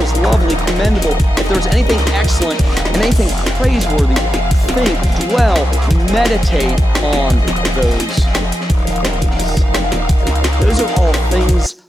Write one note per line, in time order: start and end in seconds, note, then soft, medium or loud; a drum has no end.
0.00 0.31 A#1 loud
0.00 3.08 F3 medium
0.00 3.08 D#4 medium
0.00 3.08 A#4 medium
0.00 0.29 F5 medium
0.07 closed hi-hat soft
0.15 closed hi-hat medium
0.24 closed hi-hat medium
0.24 zap medium
0.33 1.18 D#1 loud
0.33 3.09 D#5 medium
0.33 kick loud
0.33 closed hi-hat loud
0.33 closed hi-hat medium
0.41 closed hi-hat soft
0.50 closed hi-hat medium
0.59 closed hi-hat soft
0.67 snare loud
0.67 closed hi-hat loud
0.67 closed hi-hat medium
0.76 snare soft
0.76 closed hi-hat soft
0.85 kick medium
0.85 closed hi-hat medium
0.94 snare soft
1.02 closed hi-hat loud
1.02 closed hi-hat medium
1.11 closed hi-hat soft
1.20 1.53 F1 loud
1.20 kick loud
1.20 closed hi-hat medium
1.37 snare loud
1.37 closed hi-hat medium
1.37 closed hi-hat loud
1.54 1.88 D#1 medium
1.54 snare soft
1.54 closed hi-hat medium
1.72 kick loud
1.72 closed hi-hat loud
1.81 closed hi-hat soft
1.89 2.40 C#2 loud
1.89 snare loud
1.89 snare soft
1.89 closed hi-hat medium
1.98 snare loud
1.98 closed hi-hat medium
1.98 closed hi-hat soft
2.07 snare loud
2.07 closed hi-hat medium
2.16 snare soft
2.16 closed hi-hat soft
2.24 kick medium
2.24 closed hi-hat medium
2.24 open hi-hat medium
2.33 closed hi-hat soft
2.41 snare soft
2.41 closed hi-hat medium
2.41 closed hi-hat loud
2.51 snare medium
2.51 closed hi-hat soft
2.59 3.10 D#1 loud
2.59 kick loud
2.59 snare medium
2.59 closed hi-hat medium
2.63 snare loud
2.63 closed hi-hat medium
2.68 snare medium
2.68 closed hi-hat medium
2.72 snare medium
2.72 closed hi-hat medium
2.77 snare medium
2.77 closed hi-hat loud
2.85 snare medium
2.94 snare loud
2.94 closed hi-hat medium
3.03 snare medium
3.12 3.97 F1 medium
3.12 11.66 F3 medium
3.12 8.66 C4 medium
3.12 8.66 G#4 medium
3.12 5.88 F5 medium
3.12 kick loud
3.12 closed hi-hat medium
3.12 crash medium
3.20 closed hi-hat soft
3.29 closed hi-hat medium
3.38 closed hi-hat soft
3.46 snare loud
3.46 closed hi-hat medium
3.46 closed hi-hat loud
3.55 snare soft
3.55 closed hi-hat soft
3.64 kick medium
3.64 closed hi-hat medium
3.73 snare medium
3.81 closed hi-hat medium
3.81 closed hi-hat loud
3.90 closed hi-hat soft
3.98 4.32 G#1 loud
3.98 kick loud
3.98 closed hi-hat medium
4.16 snare loud
4.16 closed hi-hat loud
4.16 closed hi-hat medium
4.34 4.67 F1 medium
4.34 snare medium
4.34 closed hi-hat medium
4.51 kick loud
4.51 closed hi-hat medium
4.60 closed hi-hat soft
4.68 5.20 D#1 loud
4.68 snare medium
4.68 closed hi-hat medium
4.77 closed hi-hat soft
4.86 snare loud
4.86 closed hi-hat medium
4.95 snare soft
4.95 closed hi-hat soft
5.03 kick medium
5.03 closed hi-hat medium
5.03 open hi-hat medium
5.12 closed hi-hat soft
5.21 snare soft
5.21 closed hi-hat medium
5.29 snare medium
5.29 closed hi-hat soft
5.38 5.89 C2 loud
5.38 kick loud
5.38 closed hi-hat medium
5.47 snare medium
5.56 snare loud
5.56 closed hi-hat medium
5.56 closed hi-hat loud
5.65 closed hi-hat soft
5.72 closed hi-hat medium
5.82 closed hi-hat medium
5.91 6.76 F1 loud
5.91 8.67 D#5 medium
5.91 kick loud
5.91 closed hi-hat medium
6.00 closed hi-hat soft
6.08 closed hi-hat medium
6.17 closed hi-hat soft
6.25 snare loud
6.25 closed hi-hat medium
6.34 snare soft
6.34 closed hi-hat soft
6.43 kick medium
6.43 closed hi-hat medium
6.52 snare soft
6.60 closed hi-hat medium
6.69 closed hi-hat soft
6.78 7.11 G#1 loud
6.78 kick loud
6.78 closed hi-hat medium
6.95 snare loud
6.95 closed hi-hat medium
7.13 7.46 F1 medium
7.13 snare soft
7.13 closed hi-hat medium
7.30 kick loud
7.30 closed hi-hat medium
7.39 closed hi-hat soft
7.47 7.99 D#1 medium
7.47 snare soft
7.47 closed hi-hat medium
7.56 closed hi-hat soft
7.65 snare loud
7.65 closed hi-hat medium
7.74 snare soft
7.74 closed hi-hat soft
7.83 kick medium
7.83 closed hi-hat medium
7.83 open hi-hat medium
7.91 closed hi-hat soft
8.00 snare soft
8.00 closed hi-hat medium
8.09 snare medium
8.09 closed hi-hat soft
8.17 8.51 F1 loud
8.17 kick loud
8.17 closed hi-hat medium
8.26 snare soft
8.34 snare loud
8.34 closed hi-hat medium
8.44 closed hi-hat soft
8.52 closed hi-hat medium
8.60 snare soft
8.70 9.56 D#1 medium
8.70 11.66 D#4 medium
8.70 11.66 A#4 medium
8.70 11.66 F5 medium
8.70 kick loud
8.70 closed hi-hat medium
8.78 closed hi-hat soft
8.87 closed hi-hat medium
8.96 closed hi-hat soft
9.04 snare loud
9.04 closed hi-hat medium
9.13 snare soft
9.13 closed hi-hat soft
9.21 kick medium
9.21 closed hi-hat medium
9.31 snare soft
9.39 closed hi-hat medium
9.48 closed hi-hat soft
9.57 9.90 F1 loud
9.57 kick loud
9.57 closed hi-hat medium
9.74 snare loud
9.74 closed hi-hat medium
9.92 10.25 D#1 medium
9.92 snare soft
9.92 closed hi-hat medium
10.09 kick loud
10.09 closed hi-hat medium
10.18 closed hi-hat soft
10.27 10.78 C#2 loud
10.27 snare soft
10.27 closed hi-hat medium
10.35 closed hi-hat soft
10.44 snare loud
10.44 closed hi-hat medium
10.53 snare soft
10.53 closed hi-hat soft
10.61 kick medium
10.61 closed hi-hat medium
10.61 open hi-hat medium
10.70 closed hi-hat soft
10.79 snare soft
10.79 closed hi-hat medium
10.88 snare medium
10.88 closed hi-hat soft
10.96 11.47 A#1 loud
10.96 kick loud
10.96 closed hi-hat medium
11.06 snare soft
11.14 snare loud
11.14 closed hi-hat medium
11.14 closed hi-hat loud
11.22 closed hi-hat soft
11.31 closed hi-hat medium
11.41 closed hi-hat medium
11.49 11.66 D#1 medium
11.49 kick loud
11.49 closed hi-hat medium
11.58 closed hi-hat soft